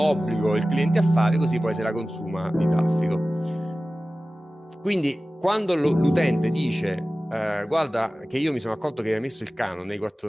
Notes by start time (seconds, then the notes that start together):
Already playing: E3 G3 A3 C4 D4 F#4 D5 F#5 A5
2.54 E3 A3 C4
2.58 D4 F#4
5.84 E3 G3
5.90 A3 D4
5.96 F#4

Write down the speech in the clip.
obbligo il cliente a fare così poi se la consuma di traffico. Quindi quando l'utente dice eh, guarda che io mi sono accorto che hai messo il canone nei quattro